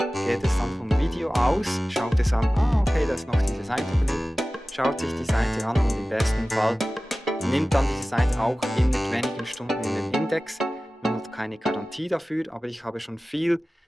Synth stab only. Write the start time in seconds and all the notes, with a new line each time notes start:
0.00 B3 D4 G4 A4
0.44 A3 C#4 F#4 A4
0.91 A3 C#4 F#4 A4
1.35 A3 C#4 F#4 A4
1.96 A3 C#4 F#4 A4
2.42 A3 C#4 F#4 A4
2.87 B3 D4 E4 G4
3.33 B3 D4 E4 G4
3.78 B3 D4 E4 G4
4.38 B3 D4 E4 G4
4.84 B3 D4 E4 G4
5.29 A3 D4 E4 G4
5.75 A3 D4 E4 G4
6.20 A3 D4 E4 G4
6.81 A3 D4 E4 G4
7.27 A3 D4 E4 G4
7.71 B3 D4 G4 A4
8.18 B3 D4 G4 A4
8.62 B3 D4 G4 A4
9.23 B3 D4 G4 A4
9.69 B3 D4 G4 A4
10.14 A3 C#4 F#4 A4
10.60 A3 C#4 F#4 A4
11.05 A3 C#4 F#4 A4
11.65 A3 C#4 F#4 A4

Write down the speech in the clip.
geht es dann vom Video aus, schaut es an, ah, okay, da ist noch diese Seite verlinkt, schaut sich die Seite an und im besten Fall nimmt dann diese Seite auch innerhalb wenigen Stunden in den Index. Man hat keine Garantie dafür, aber ich habe schon viel